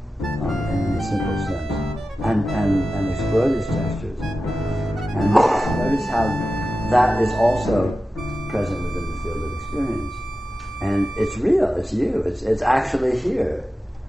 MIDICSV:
0, 0, Header, 1, 4, 480
1, 0, Start_track
1, 0, Key_signature, -1, "minor"
1, 0, Tempo, 497512
1, 199, Time_signature, 4, 2, 24, 8
1, 13162, End_track
2, 0, Start_track
2, 0, Title_t, "Bandoneon"
2, 0, Program_c, 0, 23
2, 228, Note_on_c, 0, 81, 86
2, 329, Note_off_c, 0, 81, 0
2, 466, Note_on_c, 0, 77, 77
2, 946, Note_off_c, 0, 77, 0
2, 953, Note_on_c, 0, 79, 85
2, 1415, Note_on_c, 0, 76, 75
2, 1430, Note_off_c, 0, 79, 0
2, 1852, Note_off_c, 0, 76, 0
2, 1894, Note_on_c, 0, 74, 66
2, 1998, Note_off_c, 0, 74, 0
2, 2016, Note_on_c, 0, 73, 62
2, 2066, Note_off_c, 0, 73, 0
2, 2138, Note_on_c, 0, 74, 69
2, 2242, Note_off_c, 0, 74, 0
2, 2386, Note_on_c, 0, 76, 70
2, 3767, Note_off_c, 0, 76, 0
2, 4071, Note_on_c, 0, 80, 84
2, 4170, Note_off_c, 0, 80, 0
2, 4307, Note_on_c, 0, 76, 68
2, 4734, Note_off_c, 0, 76, 0
2, 4789, Note_on_c, 0, 78, 80
2, 4805, Note_on_c, 0, 76, 71
2, 4807, Note_off_c, 0, 78, 0
2, 4824, Note_off_c, 0, 76, 0
2, 4833, Note_on_c, 0, 78, 78
2, 4877, Note_off_c, 0, 78, 0
2, 4902, Note_on_c, 0, 80, 79
2, 4947, Note_off_c, 0, 80, 0
2, 5021, Note_on_c, 0, 81, 88
2, 7368, Note_off_c, 0, 81, 0
2, 7889, Note_on_c, 0, 86, 73
2, 10940, Note_off_c, 0, 86, 0
2, 13162, End_track
3, 0, Start_track
3, 0, Title_t, "Grand piano"
3, 0, Program_c, 1, 0
3, 188, Note_on_c, 1, 50, 49
3, 192, Note_on_c, 1, 38, 46
3, 192, Note_on_c, 1, 57, 38
3, 197, Note_on_c, 1, 65, 49
3, 199, Note_on_c, 1, 53, 40
3, 384, Note_off_c, 1, 50, 0
3, 397, Note_off_c, 1, 38, 0
3, 397, Note_off_c, 1, 57, 0
3, 399, Note_off_c, 1, 65, 0
3, 399, Note_on_c, 1, 50, 54
3, 400, Note_off_c, 1, 53, 0
3, 416, Note_on_c, 1, 53, 49
3, 423, Note_on_c, 1, 45, 70
3, 424, Note_on_c, 1, 33, 64
3, 431, Note_on_c, 1, 57, 50
3, 441, Note_on_c, 1, 65, 57
3, 1103, Note_off_c, 1, 50, 0
3, 1112, Note_off_c, 1, 53, 0
3, 1115, Note_off_c, 1, 45, 0
3, 1116, Note_off_c, 1, 33, 0
3, 1119, Note_off_c, 1, 57, 0
3, 1124, Note_off_c, 1, 65, 0
3, 1152, Note_on_c, 1, 43, 71
3, 1153, Note_on_c, 1, 50, 61
3, 1154, Note_on_c, 1, 55, 57
3, 1156, Note_on_c, 1, 31, 72
3, 1156, Note_on_c, 1, 67, 68
3, 1157, Note_on_c, 1, 58, 58
3, 1357, Note_off_c, 1, 43, 0
3, 1357, Note_off_c, 1, 50, 0
3, 1357, Note_off_c, 1, 55, 0
3, 1358, Note_off_c, 1, 31, 0
3, 1359, Note_off_c, 1, 58, 0
3, 1359, Note_off_c, 1, 67, 0
3, 1632, Note_on_c, 1, 50, 71
3, 1637, Note_on_c, 1, 38, 73
3, 1637, Note_on_c, 1, 55, 57
3, 1637, Note_on_c, 1, 58, 57
3, 1639, Note_on_c, 1, 67, 66
3, 1837, Note_off_c, 1, 50, 0
3, 1838, Note_off_c, 1, 38, 0
3, 1838, Note_off_c, 1, 55, 0
3, 1838, Note_off_c, 1, 58, 0
3, 1839, Note_off_c, 1, 67, 0
3, 2105, Note_on_c, 1, 50, 43
3, 2110, Note_on_c, 1, 32, 51
3, 2111, Note_on_c, 1, 56, 37
3, 2113, Note_on_c, 1, 44, 47
3, 2115, Note_on_c, 1, 64, 45
3, 2117, Note_on_c, 1, 59, 38
3, 2312, Note_off_c, 1, 50, 0
3, 2315, Note_off_c, 1, 32, 0
3, 2316, Note_off_c, 1, 56, 0
3, 2317, Note_off_c, 1, 44, 0
3, 2318, Note_off_c, 1, 64, 0
3, 2319, Note_off_c, 1, 59, 0
3, 2334, Note_on_c, 1, 50, 54
3, 2344, Note_on_c, 1, 56, 56
3, 2358, Note_on_c, 1, 32, 68
3, 2359, Note_on_c, 1, 44, 65
3, 2361, Note_on_c, 1, 59, 54
3, 2376, Note_on_c, 1, 64, 62
3, 3027, Note_off_c, 1, 50, 0
3, 3032, Note_off_c, 1, 56, 0
3, 3039, Note_off_c, 1, 32, 0
3, 3040, Note_off_c, 1, 44, 0
3, 3041, Note_off_c, 1, 59, 0
3, 3048, Note_off_c, 1, 64, 0
3, 3074, Note_on_c, 1, 33, 77
3, 3076, Note_on_c, 1, 49, 58
3, 3076, Note_on_c, 1, 52, 53
3, 3076, Note_on_c, 1, 57, 57
3, 3078, Note_on_c, 1, 45, 74
3, 3081, Note_on_c, 1, 64, 69
3, 3275, Note_off_c, 1, 33, 0
3, 3276, Note_off_c, 1, 49, 0
3, 3276, Note_off_c, 1, 52, 0
3, 3276, Note_off_c, 1, 57, 0
3, 3277, Note_off_c, 1, 45, 0
3, 3278, Note_off_c, 1, 64, 0
3, 3550, Note_on_c, 1, 49, 60
3, 3553, Note_on_c, 1, 52, 60
3, 3555, Note_on_c, 1, 57, 58
3, 3559, Note_on_c, 1, 64, 72
3, 3561, Note_on_c, 1, 28, 71
3, 3561, Note_on_c, 1, 40, 72
3, 3752, Note_off_c, 1, 49, 0
3, 3754, Note_off_c, 1, 52, 0
3, 3755, Note_off_c, 1, 57, 0
3, 3757, Note_off_c, 1, 64, 0
3, 3758, Note_off_c, 1, 28, 0
3, 3758, Note_off_c, 1, 40, 0
3, 4041, Note_on_c, 1, 50, 41
3, 4047, Note_on_c, 1, 64, 47
3, 4048, Note_on_c, 1, 56, 39
3, 4051, Note_on_c, 1, 32, 46
3, 4051, Note_on_c, 1, 44, 51
3, 4052, Note_on_c, 1, 59, 43
3, 4237, Note_off_c, 1, 50, 0
3, 4240, Note_off_c, 1, 56, 0
3, 4240, Note_off_c, 1, 64, 0
3, 4242, Note_off_c, 1, 32, 0
3, 4243, Note_off_c, 1, 44, 0
3, 4243, Note_off_c, 1, 59, 0
3, 4259, Note_on_c, 1, 50, 55
3, 4275, Note_on_c, 1, 56, 57
3, 4282, Note_on_c, 1, 32, 74
3, 4284, Note_on_c, 1, 44, 70
3, 4290, Note_on_c, 1, 59, 55
3, 4302, Note_on_c, 1, 64, 67
3, 4945, Note_off_c, 1, 50, 0
3, 4953, Note_off_c, 1, 56, 0
3, 4956, Note_off_c, 1, 32, 0
3, 4958, Note_off_c, 1, 44, 0
3, 4960, Note_off_c, 1, 59, 0
3, 4967, Note_off_c, 1, 64, 0
3, 4989, Note_on_c, 1, 49, 62
3, 4995, Note_on_c, 1, 45, 70
3, 4995, Note_on_c, 1, 52, 58
3, 4996, Note_on_c, 1, 33, 70
3, 4997, Note_on_c, 1, 57, 58
3, 4998, Note_on_c, 1, 64, 68
3, 5188, Note_off_c, 1, 49, 0
3, 5191, Note_off_c, 1, 45, 0
3, 5191, Note_off_c, 1, 52, 0
3, 5192, Note_off_c, 1, 33, 0
3, 5192, Note_off_c, 1, 57, 0
3, 5193, Note_off_c, 1, 64, 0
3, 5451, Note_on_c, 1, 40, 72
3, 5451, Note_on_c, 1, 49, 61
3, 5451, Note_on_c, 1, 57, 58
3, 5454, Note_on_c, 1, 52, 56
3, 5457, Note_on_c, 1, 64, 73
3, 5459, Note_on_c, 1, 28, 69
3, 5659, Note_off_c, 1, 40, 0
3, 5659, Note_off_c, 1, 49, 0
3, 5659, Note_off_c, 1, 57, 0
3, 5660, Note_off_c, 1, 52, 0
3, 5662, Note_off_c, 1, 64, 0
3, 5663, Note_off_c, 1, 28, 0
3, 5946, Note_on_c, 1, 53, 41
3, 5947, Note_on_c, 1, 50, 50
3, 5950, Note_on_c, 1, 38, 48
3, 5951, Note_on_c, 1, 57, 36
3, 5952, Note_on_c, 1, 64, 51
3, 6141, Note_off_c, 1, 50, 0
3, 6146, Note_off_c, 1, 53, 0
3, 6147, Note_off_c, 1, 38, 0
3, 6148, Note_off_c, 1, 57, 0
3, 6149, Note_off_c, 1, 64, 0
3, 6155, Note_on_c, 1, 50, 59
3, 6170, Note_on_c, 1, 53, 56
3, 6174, Note_on_c, 1, 45, 72
3, 6175, Note_on_c, 1, 33, 69
3, 6179, Note_on_c, 1, 57, 53
3, 6196, Note_on_c, 1, 64, 61
3, 7316, Note_off_c, 1, 50, 0
3, 7323, Note_off_c, 1, 53, 0
3, 7325, Note_off_c, 1, 45, 0
3, 7326, Note_off_c, 1, 33, 0
3, 7328, Note_off_c, 1, 57, 0
3, 7336, Note_off_c, 1, 64, 0
3, 7377, Note_on_c, 1, 49, 60
3, 7377, Note_on_c, 1, 55, 60
3, 7379, Note_on_c, 1, 33, 76
3, 7382, Note_on_c, 1, 45, 72
3, 7383, Note_on_c, 1, 57, 62
3, 7383, Note_on_c, 1, 64, 69
3, 7588, Note_off_c, 1, 49, 0
3, 7588, Note_off_c, 1, 55, 0
3, 7589, Note_off_c, 1, 33, 0
3, 7590, Note_off_c, 1, 45, 0
3, 7591, Note_off_c, 1, 57, 0
3, 7591, Note_off_c, 1, 64, 0
3, 7865, Note_on_c, 1, 38, 44
3, 7865, Note_on_c, 1, 64, 43
3, 7866, Note_on_c, 1, 62, 46
3, 7866, Note_on_c, 1, 65, 55
3, 10916, Note_off_c, 1, 38, 0
3, 10916, Note_off_c, 1, 64, 0
3, 10917, Note_off_c, 1, 65, 0
3, 10918, Note_off_c, 1, 62, 0
3, 13162, End_track
4, 0, Start_track
4, 0, Title_t, "Double bass"
4, 0, Program_c, 2, 43
4, 195, Note_on_c, 2, 38, 52
4, 398, Note_off_c, 2, 38, 0
4, 436, Note_on_c, 2, 33, 86
4, 1122, Note_off_c, 2, 33, 0
4, 1157, Note_on_c, 2, 31, 78
4, 1359, Note_off_c, 2, 31, 0
4, 1639, Note_on_c, 2, 38, 88
4, 1839, Note_off_c, 2, 38, 0
4, 2118, Note_on_c, 2, 32, 57
4, 2319, Note_off_c, 2, 32, 0
4, 2359, Note_on_c, 2, 32, 83
4, 3040, Note_off_c, 2, 32, 0
4, 3083, Note_on_c, 2, 33, 88
4, 3279, Note_off_c, 2, 33, 0
4, 3562, Note_on_c, 2, 28, 86
4, 3758, Note_off_c, 2, 28, 0
4, 4046, Note_on_c, 2, 32, 59
4, 4240, Note_off_c, 2, 32, 0
4, 4279, Note_on_c, 2, 32, 90
4, 4955, Note_off_c, 2, 32, 0
4, 5004, Note_on_c, 2, 33, 86
4, 5196, Note_off_c, 2, 33, 0
4, 5475, Note_on_c, 2, 28, 85
4, 5671, Note_off_c, 2, 28, 0
4, 5947, Note_on_c, 2, 38, 54
4, 6146, Note_off_c, 2, 38, 0
4, 6186, Note_on_c, 2, 33, 91
4, 7331, Note_off_c, 2, 33, 0
4, 7390, Note_on_c, 2, 33, 79
4, 7594, Note_off_c, 2, 33, 0
4, 7871, Note_on_c, 2, 38, 47
4, 8075, Note_off_c, 2, 38, 0
4, 13162, End_track
0, 0, End_of_file